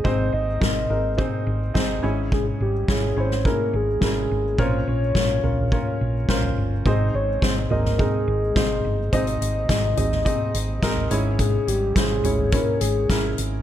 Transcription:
<<
  \new Staff \with { instrumentName = "Soft synth lead" } { \time 4/4 \key aes \major \tempo 4 = 106 c''8 ees''2 r4. | aes'8 g'8 aes'8 c''8 bes'8 aes'4. | c''8 des''2 r4. | ees''8 des''8 c''8 bes'8 aes'2 |
c''8 ees''2. r8 | aes'8 g'8 aes'4 bes'8 aes'4 r8 | }
  \new Staff \with { instrumentName = "Upright piano" } { \time 4/4 \key aes \major <c' ees' aes' c''>8. r16 <c' ees' aes' bes'>8 <c' ees' aes' bes'>8 <c' ees' aes' c''>8. r16 <c' ees' aes' c''>8 <des' fes' aes' des''>8~ | <des' fes' aes' des''>8 r8 <des' fes' aes' des''>8 <des' fes' aes' des''>8 <des' fes' aes' bes'>8. r16 <des' fes' aes' bes'>8. r16 | <des' f' bes' des''>8. r16 <des' f' bes' des''>8 <des' f' bes' des''>8 <des' f' bes' des''>8. r16 <des' f' bes' c''>8. r16 | <c' ees' aes' c''>8. r16 <c' ees' aes' c''>8 <c' ees' aes' ees''>8 <c' ees' aes' bes'>8. r16 <c' ees' aes' c''>8. r16 |
<c' ees' aes' ees''>8. r16 <c' ees' aes' ees''>8 <c' ees' aes' ees''>8 <c' ees' aes' ees''>8. r16 <c' ees' aes' bes'>8 <des' fes' aes' des''>8~ | <des' fes' aes' des''>8 r8 <des' fes' aes' c''>8 <des' fes' aes' des''>8 <des' fes' aes' des''>8. r16 <des' fes' aes' bes'>8. r16 | }
  \new Staff \with { instrumentName = "Upright piano" } { \clef bass \time 4/4 \key aes \major aes,4. r2 aes,8~ | aes,4 r2. | bes,4. r2 r8 | aes,4. r2 r8 |
aes,4. r2 aes,8~ | aes,4 r2. | }
  \new Staff \with { instrumentName = "Fingered electric bass" } { \clef bass \time 4/4 \key aes \major aes,,8 aes,,8 aes,,8 aes,,8. r16 aes,,8 aes,,8 aes,,8~ | aes,,8 aes,,8 aes,,8 aes,,8. r16 aes,,8 aes,,8 aes,,8 | bes,,8 bes,,8 r8 bes,,8. r16 bes,,8 bes,,8 g,,8 | aes,,8 aes,,8 aes,,8 aes,,8. r16 aes,,8 aes,,8 g,,8 |
aes,,8 aes,,8 aes,,8 aes,,8. r16 aes,,8 aes,,8 aes,,8~ | aes,,8 aes,,8 aes,,8 aes,,8. r16 aes,,8 aes,,8 aes,,8 | }
  \new DrumStaff \with { instrumentName = "Drums" } \drummode { \time 4/4 bd4 <bd sn>4 bd4 <bd sn>4 | bd4 <bd sn>8. sn16 bd4 <bd sn>4 | bd4 <bd sn>8 tomfh16 tomfh16 bd4 <bd sn>16 tomfh8. | bd4 <bd sn>8 tomfh16 <sn tomfh>16 bd4 <bd sn>4 |
<hh bd>16 hh16 hh8 <hh bd sn>8 <hh tomfh>16 <sn tomfh>16 <hh bd>8 hh8 <hh bd sn>16 tomfh16 hh8 | <hh bd>8 hh8 <hh bd sn>8 <hh tomfh>16 tomfh16 <hh bd>8 hh8 <hh bd sn>8 hh8 | }
>>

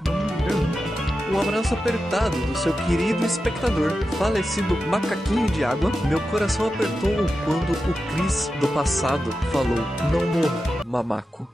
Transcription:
<<
  \new Staff \with { instrumentName = "Clean electric guitar" } { \time 4/4 \key d \major \tempo 4 = 133 d''8 fis'16 a'8 cis''16 b'8 cis''16 a'8 b'16 a'8 g'16 a'16 | c''8 a'16 b'8 g'16 d''8 e''16 a'8 c''16 e''8 b'16 d''16 | d''8 g'16 a'8 cis''16 b'8 cis''16 a'8 b'16 a'8 g'16 a'16 | b'8 a'16 b'8 g'16 d''8 e''16 a'8 cis''16 e''8 b'16 d''16 |
d''8 fis'16 a'8 cis''16 b'8 cis''16 a'8 b'16 a'8 g'16 a'16 | c''8 a'16 b'8 g'16 d''8 e''16 a'8 c''16 e''8 b'16 d''16 | }
  \new Staff \with { instrumentName = "Clean electric guitar" } { \time 4/4 \key d \major << { r4 cis'8 g'16 a'16 cis'8 fis'8 a'8 r8 | r8 e'8 g'8 e'8 f'8 a'8 f'8 r8 | r4 e'8 cis''8 e'8 b'4. | r4 d'8 g'8 d'8 d'16 e'4~ e'16 |
r4 cis'8 g'16 a'16 cis'4. r8 | r8 e'8 g'8 e'8 f'8 a'8 f'8 r8 | } \\ { d8 a2. f8 | a2.~ a8 f8 | g,8 g2. g,8 | a,8 a2~ a8 b,8 cis8 |
d8 a2 d8 e8 f8 | a2.~ a8 f8 | } >> }
  \new Staff \with { instrumentName = "Picked electric bass" } { \clef bass \time 4/4 \key d \major d,8 r16 cis,8. a,,8 d,8 r16 d,8 r16 f,8 | f,8 r16 e,8. c,8 f,8 r16 f8 r16 c,8 | g,8 r16 e,8. d,8 g,8 r16 g8 r16 g,8 | a,8 r16 g,8. e,8 a,8 r16 a,8 r16 e,8 |
d,8 r16 cis,8. a,,8 d,8 r16 d8 r16 f,8 | f,8 r16 e,8. c,8 f,8 r16 f8 r16 c,8 | }
  \new DrumStaff \with { instrumentName = "Drums" } \drummode { \time 4/4 <bd cymr>8 cymr16 bd16 <cymr sn>16 bd16 cymr16 sn16 cymr16 bd16 cymr16 sn16 <cymr sn>16 sn16 <bd cymr>8 | cymr8 cymr16 bd16 <cymr sn>16 bd16 cymr16 sn16 cymr16 bd16 cymr8 <cymr sn>8 <bd cymr>16 sn16 | <bd cymr>8 cymr16 bd16 <cymr sn>16 bd16 cymr8 cymr16 bd16 cymr8 <cymr sn>16 sn16 <bd cymr>8 | <bd cymr>8 cymr16 bd16 <cymr sn>16 bd16 cymr8 cymr16 bd16 cymr8 <cymr sn>16 sn16 <bd cymr>8 |
<bd cymr>8 cymr16 bd16 <cymr sn>16 bd16 cymr16 sn16 cymr16 bd16 cymr8 <cymr sn>8 <bd cymr>8 | cymr8 cymr16 bd16 <cymr sn>16 bd16 cymr8 cymr16 bd16 cymr16 sn16 <cymr sn>16 sn16 <bd cymr>8 | }
>>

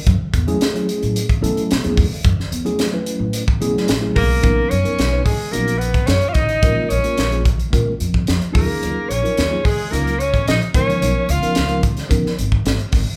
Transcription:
<<
  \new Staff \with { instrumentName = "Soprano saxophone" } { \time 4/4 \key ces \lydian \tempo 4 = 109 r1 | r2. r8 bes'8~ | bes'8 cis''4 aes'8 ais'8 b'8 cis''16. f''32 dis''8~ | dis''16. ees''32 des''4 r2 bes'8~ |
bes'8 des''4 aes'8 bes'8 des''8 ees''8 des''8~ | des''8 f''4 r2 r8 | }
  \new Staff \with { instrumentName = "Tine electric piano" } { \time 4/4 \key ces \lydian r8. <ges a des' fes' aes'>16 r16 <ges a des' fes' aes'>4 r16 <ges a des' fes' a'>8 r16 <ges a des' fes' aes'>16 r16 <fes' a'>16 | r8. <ges a des' fes' aes'>16 r16 <ges a des' fes' ces''>4 r16 <ges a des' fes' aes'>8 r16 <ges a des' fes' aes'>16 r16 <fes' aes'>16 | <fis b cis' dis' ais'>8 r16 <fis b cis' dis' ais'>16 r16 <fis b cis' dis' b'>16 <dis' cis''>16 r16 <fis b cis' dis' fis'>16 r16 <dis' ais'>16 r8. <dis' aes'>16 r16 | <aes bes des' f' bes'>8 r16 <aes bes des' f' bes'>16 r16 <aes bes des' f' aes'>16 r8 <aes bes des' f' bes'>16 r16 <f' bes'>16 r8. <ges des' ees' f' aes'>8~ |
<ges des' ees' f' aes'>8 r16 <ges des' ees' f' bes'>16 r16 <ges des' ees' f' aes'>16 <f' aes'>16 r16 <ges des' ees' f' bes'>16 r4 r16 <f ces' des' ees' bes'>8~ | <f ces' des' ees' bes'>8 r16 <f ces' des' ees' bes'>16 r16 <f ces' des' ees' bes'>16 <ees' bes'>16 r16 <f ces' des' ees' bes'>16 r16 <ees' bes'>16 r8. <ees' bes'>16 r16 | }
  \new Staff \with { instrumentName = "Tenor saxophone" } { \time 4/4 \key ces \lydian r1 | r2. r8 bes8~ | bes8 cis'4 aes8 ais8 b8 cis'16. f'32 dis'8~ | dis'16. ees'32 des'4 r2 bes8~ |
bes8 des'4 aes8 bes8 des'8 ees'8 des'8~ | des'8 f'4 r2 r8 | }
  \new Staff \with { instrumentName = "Upright bass" } { \clef bass \time 4/4 \key ces \lydian ges,16 r16 fes,8 r8. a,8 r16 ces16 r16 ces16 fes,16 fes,16 r16 | ges,16 r16 fes,8 r8. a,8 r16 ces16 r16 a,,8 ces,8 | b,,16 r16 fis,16 r16 b,,8 r8 ais,,4 fis,16 r16 a,,8 | bes,,16 r16 bes,,16 r16 bes,,4 bes,16 r16 f,8 f,16 r16 ees,16 r16 |
ees,16 r16 bes,,16 r16 ees,8 r8 des,4 bes,,16 r16 des,8 | ces,16 r16 des,16 r16 des,4 des16 r16 aes,,8 aes,,16 r16 aes,,16 r16 | }
  \new DrumStaff \with { instrumentName = "Drums" } \drummode { \time 4/4 <hh bd>8 <hh bd>16 hh16 <hh sn>16 hh16 hh16 hh16 hh16 <hh bd>16 hh16 hh16 <hh sn>16 hh16 <hho bd>8 | <hh bd>16 sn16 hh16 hh16 <hh sn>8 hh8 hh16 bd16 hh16 sn16 <hh sn>8 <hho bd>8 | <hh bd>8 hh16 hh16 <hh sn>8 <hho bd>8 hh16 hh16 hh16 <hh bd>16 <hh sn>16 hh16 <hh bd>16 hh16 | <hh bd>8 hh16 hh16 <hh sn>16 hh16 <hh bd>16 hh16 <hh bd>8 hh16 bd16 <hh sn>16 hh16 <hho bd>8 |
hh8 hh16 hh16 <hh sn>8 <hho bd>8 hh16 hh16 hh16 <hh bd>16 <hh sn>16 hh16 <hh bd>16 hh16 | hh8 hh16 hh16 <hh sn>16 hh16 <hh bd>16 <hh sn>16 <hh bd>16 sn16 hh16 bd16 <hh sn>16 hh16 <hho bd sn>8 | }
>>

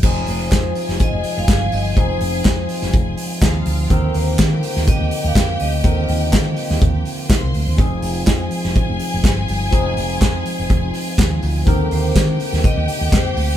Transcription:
<<
  \new Staff \with { instrumentName = "Vibraphone" } { \time 4/4 \key f \dorian \tempo 4 = 124 r8 c''4. ees''8. f''8. ees''8 | c''2 r2 | r8 c''4. ees''8. f''8. ees''8 | ees''2 r2 |
r1 | r1 | r8 c''4. ees''4 c''4 | }
  \new Staff \with { instrumentName = "String section" } { \time 4/4 \key f \dorian <aes' aes''>1~ | <aes' aes''>2. <f' f''>4 | <g' g''>1~ | <g' g''>2. <c'' c'''>4 |
<aes' aes''>1~ | <aes' aes''>1 | <g' g''>1 | }
  \new Staff \with { instrumentName = "Tine electric piano" } { \time 4/4 \key f \dorian <f c' ees' aes'>1 | <f c' ees' aes'>2. <f c' ees' aes'>4 | <d ees c' bes'>1 | <d ees c' bes'>1 |
<f c' ees' aes'>1 | <f c' ees' aes'>1 | <d ees c' bes'>1 | }
  \new Staff \with { instrumentName = "Tonewheel organ" } { \time 4/4 \key f \dorian f'1 | f'1~ | f'1 | f'1 |
r1 | r1 | g'1 | }
  \new Staff \with { instrumentName = "Tonewheel organ" } { \time 4/4 \key f \dorian << { <f c'>1~ | <f c'>1~ | <f c'>1~ | <f c'>1~ |
<f c'>1~ | <f c'>1 | <c c'>1 | } \\ { aes1~ | aes1 | bes1~ | bes1 |
aes1~ | aes1 | bes1 | } >> }
  \new Staff \with { instrumentName = "Fingered electric bass" } { \clef bass \time 4/4 \key f \dorian f,,8 f,,8 f,8 r16 f,,16 r16 f,,16 r16 f,,16 g,,8 g,,8 | f,,8 f,,8 f,8 r16 f,,16 f,,8 r8 ees,8 d,8 | ees,8 ees,8 ees8 r16 ees,16 r16 ees,16 r16 ees,16 f,8 d,8 | ees,8 ees,8 ees8 r16 ees,16 ees,8 r8. c,16 d,16 ees,16 |
f,,8 f,,8 f,8 r16 f,,16 r16 f,,16 r16 f,,16 g,,8 g,,8 | f,,8 f,,8 f,8 r16 f,,16 f,,8 r8 ees,8 d,8 | ees,8 ees,8 ees8 r16 ees,16 r16 ees,16 r16 ees,16 f,8 d,8 | }
  \new DrumStaff \with { instrumentName = "Drums" } \drummode { \time 4/4 <cymc bd>8 hho8 <hc hh bd sn>8 hho16 sn16 <hh bd>8 hho8 <hc hh bd sn>8 hho8 | <hh bd>8 hho8 <hc hh bd sn>8 hho16 sn16 <hh bd>8 hho8 <hc hh bd sn>8 hho8 | <hh bd>8 hho8 <hc hh bd sn>8 hho16 sn16 <hh bd>8 hho8 <hc hh bd sn>8 hho8 | <hh bd>8 hho8 <hc hh bd sn>8 hho16 sn16 <hh bd>8 hho8 <hc hh bd sn>8 hho8 |
<hh bd>8 hho8 <hc hh bd sn>8 hho16 sn16 <hh bd>8 hho8 <hc hh bd sn>8 hho8 | <hh bd>8 hho8 <hc hh bd sn>8 hho8 <hh bd>8 hho8 <hc hh bd sn>8 hho8 | <hh bd>8 hho8 <hc hh bd sn>8 hho16 sn16 <hh bd>8 hho8 <hc hh bd sn>8 hho8 | }
>>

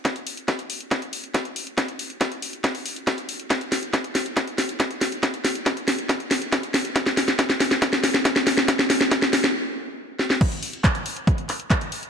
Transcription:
\new DrumStaff \with { instrumentName = "Drums" } \drummode { \time 4/4 \tempo 4 = 139 <hh bd sn>16 hh16 hho16 hh16 <hh bd sn>16 hh16 hho16 hh16 <hh bd sn>16 hh16 hho16 hh16 <hh bd sn>16 hh16 hho16 hh16 | <hh bd sn>16 hh16 hho16 hh16 <hh bd sn>16 hh16 hho16 hh16 <hh bd sn>16 hho16 hho16 hh16 <hh bd sn>16 hh16 hho16 hh16 | <hh bd sn>16 hh16 <hho sn>16 hh16 <hh bd sn>16 hh16 <hho sn>16 hh16 <hh bd sn>16 hh16 <hho sn>16 hh16 <hh bd sn>16 hh16 <hho sn>16 hh16 | <hh bd sn>16 hh16 <hho sn>16 hh16 <hh bd sn>16 hh16 <hho sn>16 hh16 <hh bd sn>16 hh16 <hho sn>16 hh16 <hh bd sn>16 hh16 <hho sn>16 hh16 |
<hh bd sn>16 <hh sn>16 <hho sn>16 <hh sn>16 <hh bd sn>16 <hh sn>16 <hho sn>16 <hh sn>16 <hh bd sn>16 <hh sn>16 <hho sn>16 <hh sn>16 <hh bd sn>16 <hh sn>16 <hho sn>16 <hh sn>16 | <hh bd sn>16 <hh sn>16 <hho sn>16 <hh sn>16 <hh bd sn>16 <hh sn>16 <hho sn>16 <hh sn>16 r4 r8 sn16 sn16 | <cymc hh bd>16 hh16 hho16 hh16 <hc hh bd>16 hh16 hho16 hh16 <hh bd>16 hh16 <hc hho>16 hh16 <hc hh bd>16 hh16 hho16 hh16 | }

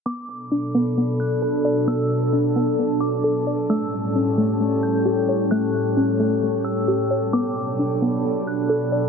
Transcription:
<<
  \new Staff \with { instrumentName = "Synth bell" } { \time 4/4 \key b \minor \tempo 4 = 132 d'''2~ d'''8 fis'''4. | e'''2~ e'''8 d'''4. | e'''2~ e'''8 g'''4. | fis'''2~ fis'''8 e'''4. |
d'''2~ d'''8 fis'''4. | }
  \new Staff \with { instrumentName = "Synth texture" } { \time 4/4 \key b \minor << { b''1 | a''1~ | a''1 | g''1 |
b''1 | } \\ { <a' d''>1~ | <a' d''>1 | <g' cis''>1~ | <g' cis''>1 |
<a' d''>1 | } >> }
  \new Staff \with { instrumentName = "Synth pluck" } { \time 4/4 \key b \minor b4 d'8 b8 b4 a'8 d''8 | b4 d'8 b8 b4 a'8 d''8 | a4 cis'8 a8 a4 g'8 cis''8 | a4 cis'8 a8 a4 g'8 cis''8 |
b4 d'8 b8 b4 a'8 d''8 | }
  \new Staff \with { instrumentName = "Ambient pad" } { \clef bass \time 4/4 \key b \minor << { a'1~ | a'1 | a'1~ | a'1~ |
a'1 | } \\ { <b, fis d'>1~ | <b, fis d'>1 | <a, g cis'>1~ | <a, g cis'>1 |
<b, fis d'>1 | } >> }
>>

